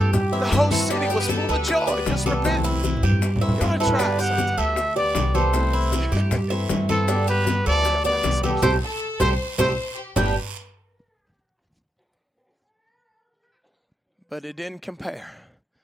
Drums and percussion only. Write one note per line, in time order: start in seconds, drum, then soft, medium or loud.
0.13 high bongo medium
0.13 high conga soft
0.13 low conga medium
0.13 long guiro medium
0.13 maracas medium
0.33 high bongo soft
0.33 high conga soft
0.52 high bongo medium
0.52 low bongo medium
0.52 high conga medium
0.52 short guiro medium
0.52 maracas medium
0.71 high bongo soft
0.71 high conga medium
0.71 short guiro medium
0.71 maracas soft
0.90 high bongo medium
0.90 high conga soft
0.90 long guiro medium
0.90 maracas medium
1.10 high bongo soft
1.10 high conga soft
1.10 maracas medium
1.29 high bongo medium
1.29 high conga medium
1.29 short guiro medium
1.29 maracas medium
1.49 high conga soft
1.49 short guiro medium
1.49 maracas soft
1.68 high bongo medium
1.68 high conga soft
1.68 long guiro medium
1.68 maracas medium
1.87 high bongo soft
1.87 high conga soft
1.87 maracas medium
2.06 high bongo medium
2.06 low bongo medium
2.06 high conga medium
2.06 short guiro medium
2.06 maracas medium
2.25 high bongo soft
2.25 high conga medium
2.25 short guiro medium
2.25 maracas soft
2.44 high bongo medium
2.44 high conga medium
2.44 long guiro medium
2.44 maracas medium
2.58 high conga medium
2.64 maracas medium
2.71 high conga medium
2.83 high bongo medium
2.83 high conga medium
2.83 short guiro medium
2.83 maracas medium
2.97 low conga medium
3.03 high bongo soft
3.03 short guiro medium
3.03 maracas soft
3.10 low conga medium
3.22 high bongo medium
3.22 long guiro medium
3.22 maracas medium
3.36 low conga medium
3.42 high bongo soft
3.49 low conga loud
3.61 high bongo medium
3.61 low bongo medium
3.61 low conga medium
3.61 short guiro medium
3.61 maracas medium
3.80 high bongo soft
3.80 short guiro medium
3.80 maracas soft
3.87 low conga loud
3.99 high bongo medium
3.99 long guiro medium
3.99 maracas medium
4.19 high bongo soft
4.19 high conga soft
4.19 maracas medium
4.38 high bongo medium
4.38 high conga medium
4.38 short guiro medium
4.38 maracas medium
4.58 short guiro medium
4.58 maracas soft
4.76 high bongo medium
4.76 high conga soft
4.76 long guiro medium
4.76 maracas medium
4.96 high bongo soft
4.96 high conga soft
5.15 high bongo medium
5.15 low bongo medium
5.15 high conga medium
5.15 short guiro medium
5.15 maracas medium
5.34 high bongo soft
5.34 high conga medium
5.34 short guiro medium
5.34 maracas soft
5.54 high bongo medium
5.54 high conga soft
5.54 long guiro medium
5.54 maracas medium
5.73 high conga soft
5.92 high bongo medium
5.92 high conga medium
5.92 short guiro medium
5.92 maracas medium
6.12 high bongo soft
6.12 high conga soft
6.12 short guiro medium
6.12 maracas soft
6.31 high bongo medium
6.31 high conga soft
6.31 low conga loud
6.31 long guiro medium
6.31 maracas medium
6.50 high bongo soft
6.50 high conga soft
6.69 high bongo medium
6.69 low bongo medium
6.69 high conga medium
6.69 short guiro medium
6.69 maracas medium
6.89 high bongo soft
6.89 high conga medium
6.89 short guiro medium
6.89 maracas soft
7.08 high bongo medium
7.08 long guiro medium
7.08 maracas medium
7.27 high bongo soft
7.27 high conga soft
7.27 maracas medium
7.47 high bongo medium
7.47 high conga medium
7.47 short guiro medium
7.47 maracas medium
7.66 high conga soft
7.66 short guiro medium
7.66 maracas soft
7.85 high bongo medium
7.85 high conga soft
7.85 long guiro medium
7.85 maracas medium
8.04 high bongo soft
8.04 high conga soft
8.04 maracas medium
8.23 high bongo medium
8.23 low bongo medium
8.23 high conga medium
8.23 short guiro medium
8.23 maracas medium
8.43 high bongo soft
8.43 high conga medium
8.43 short guiro medium
8.43 maracas soft
8.62 high bongo loud
8.62 low conga loud
8.62 long guiro loud
8.62 maracas loud
9.20 high bongo medium
9.20 low conga medium
9.20 long guiro loud
9.20 maracas medium
9.59 high bongo loud
9.59 low conga loud
9.59 long guiro loud
9.59 maracas loud
10.16 low bongo loud
10.16 low conga loud
10.16 long guiro loud
10.16 maracas loud